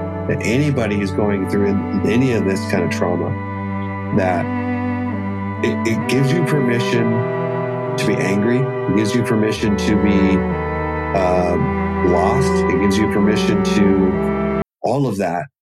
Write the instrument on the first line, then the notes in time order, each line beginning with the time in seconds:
cello
Already playing: F#2 E3 D4 A4
0.40 D3 D4 A4
1.40 B3
2.34 G2 A3 D4 B4
3.27 G3 D4 B4
4.19 B3 D4 B4
5.11 G3 D4 B4
5.58 A3
6.03 B2 B3 G4 B4
6.49 G3
6.95 E3
7.85 D3 G4 B4
9.62 D#2 F#3 A4 B4
10.50 D#3 A4 B4
11.39 E2 G3 G4 B4
12.30 F#3
12.77 G3
13.22 C#2 F#3 G4 A4
14.13 E3 G4 A4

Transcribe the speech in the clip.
that anybody who's going through any of this kind of trauma, that it, it gives you permission to be angry. It gives you permission to be um, lost. It gives you permission to all of that,